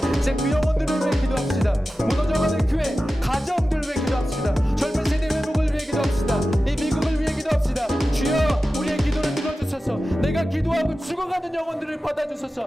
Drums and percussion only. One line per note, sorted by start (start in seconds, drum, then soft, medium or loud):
0.01 snare soft
0.01 closed hi-hat soft
0.01 shaker medium
0.01 shaker soft
0.14 kick loud
0.14 snare loud
0.14 closed hi-hat medium
0.14 shaker soft
0.27 closed hi-hat soft
0.38 open hi-hat loud
0.38 shaker medium
0.51 kick medium
0.51 closed hi-hat soft
0.51 shaker medium
0.51 shaker soft
0.62 kick loud
0.62 closed hi-hat medium
0.62 shaker medium
0.62 shaker soft
0.76 shaker soft
0.88 open hi-hat loud
0.88 shaker medium
1.01 closed hi-hat soft
1.01 shaker medium
1.01 shaker soft
1.11 kick loud
1.11 snare loud
1.11 closed hi-hat medium
1.11 shaker medium
1.11 shaker soft
1.26 closed hi-hat soft
1.37 cross-stick medium
1.37 open hi-hat loud
1.37 shaker medium
1.50 cross-stick medium
1.50 closed hi-hat soft
1.50 shaker medium
1.50 shaker soft
1.61 kick loud
1.61 closed hi-hat medium
1.61 shaker soft
1.74 closed hi-hat soft
1.74 shaker soft
1.86 open hi-hat loud
1.86 shaker medium
1.99 shaker medium
1.99 shaker soft
2.10 kick loud
2.10 snare loud
2.10 closed hi-hat medium
2.10 shaker soft
2.24 closed hi-hat soft
2.35 open hi-hat loud
2.35 shaker medium
2.48 closed hi-hat soft
2.48 shaker medium
2.48 shaker soft
2.60 kick loud
2.60 closed hi-hat medium
2.60 shaker soft
2.60 shaker medium
2.73 shaker soft
2.84 open hi-hat loud
2.84 shaker medium
2.97 closed hi-hat soft
2.97 shaker medium
2.97 shaker soft
3.09 kick loud
3.09 cross-stick medium
3.09 snare loud
3.09 closed hi-hat medium
3.09 shaker soft
3.22 closed hi-hat soft
3.22 shaker soft
3.33 cross-stick medium
3.33 open hi-hat loud
3.33 shaker medium
3.46 closed hi-hat soft
3.46 shaker medium
3.46 shaker soft
3.58 kick loud
3.58 closed hi-hat medium
3.58 shaker medium
3.58 shaker soft
3.71 closed hi-hat medium
3.71 shaker soft
3.83 open hi-hat medium
3.83 shaker medium
3.96 snare soft
3.96 shaker medium
3.96 shaker soft
4.07 kick loud
4.07 snare loud
4.07 closed hi-hat medium
4.07 shaker soft
4.21 closed hi-hat soft
4.21 shaker soft
4.32 open hi-hat loud
4.32 shaker medium
4.45 kick medium
4.45 shaker medium
4.45 shaker soft
4.56 kick loud
4.56 closed hi-hat medium
4.56 shaker medium
4.56 shaker soft
4.70 shaker soft
4.81 open hi-hat loud
4.81 shaker medium
4.94 closed hi-hat soft
4.94 shaker soft
4.94 shaker medium
5.05 kick loud
5.05 snare loud
5.05 closed hi-hat medium
5.05 shaker soft
5.19 closed hi-hat soft
5.19 shaker soft
5.30 cross-stick medium
5.30 open hi-hat loud
5.30 shaker medium
5.43 cross-stick medium
5.43 closed hi-hat soft
5.43 shaker medium
5.43 shaker soft
5.54 kick loud
5.54 closed hi-hat medium
5.54 shaker medium
5.54 shaker soft
5.68 closed hi-hat medium
5.68 shaker soft
5.79 open hi-hat loud
5.79 shaker medium
5.92 shaker medium
5.92 shaker soft
6.04 kick loud
6.04 snare loud
6.04 closed hi-hat medium
6.04 shaker soft
6.17 closed hi-hat soft
6.17 shaker soft
6.28 open hi-hat medium
6.28 shaker medium
6.42 closed hi-hat soft
6.42 shaker soft
6.42 shaker medium
6.53 kick loud
6.53 closed hi-hat medium
6.53 shaker soft
6.53 shaker medium
6.66 shaker soft
6.78 open hi-hat loud
6.78 shaker medium
6.91 closed hi-hat soft
6.91 shaker soft
6.91 shaker medium
7.02 kick loud
7.02 cross-stick medium
7.02 snare loud
7.02 closed hi-hat medium
7.02 shaker soft
7.16 closed hi-hat soft
7.16 shaker soft
7.27 cross-stick medium
7.27 open hi-hat medium
7.27 shaker medium
7.40 closed hi-hat medium
7.40 shaker medium
7.40 shaker soft
7.51 kick loud
7.51 closed hi-hat medium
7.51 shaker medium
7.51 shaker soft
7.65 closed hi-hat medium
7.65 shaker soft
7.76 open hi-hat loud
7.76 shaker medium
7.89 snare soft
7.89 closed hi-hat soft
7.89 shaker medium
7.89 shaker soft
8.00 kick loud
8.00 snare loud
8.00 closed hi-hat medium
8.00 shaker soft
8.13 closed hi-hat soft
8.13 shaker soft
8.25 open hi-hat loud
8.25 shaker medium
8.38 kick medium
8.38 closed hi-hat soft
8.38 shaker soft
8.38 shaker medium
8.50 kick loud
8.50 snare medium
8.50 closed hi-hat medium
8.50 shaker medium
8.50 shaker soft
8.63 snare medium
8.63 closed hi-hat soft
8.63 shaker soft
8.74 open hi-hat loud
8.74 shaker medium
8.88 snare medium
8.88 closed hi-hat soft
8.88 shaker soft
8.88 shaker medium
8.99 kick loud
8.99 snare medium
8.99 closed hi-hat medium
8.99 shaker soft
8.99 shaker medium
9.12 snare medium
9.12 closed hi-hat soft
9.23 snare medium
9.23 open hi-hat loud
9.23 shaker medium
9.37 snare medium
9.37 closed hi-hat medium
9.37 shaker medium
9.37 shaker soft
9.73 shaker medium
9.86 shaker soft
9.97 closed hi-hat medium
9.97 shaker soft
10.11 closed hi-hat soft
10.22 shaker medium
10.35 closed hi-hat soft
10.35 shaker soft
10.47 closed hi-hat medium
10.47 shaker soft
10.71 shaker medium
10.84 closed hi-hat soft
10.84 shaker soft
10.96 closed hi-hat medium
10.96 shaker soft
11.09 closed hi-hat soft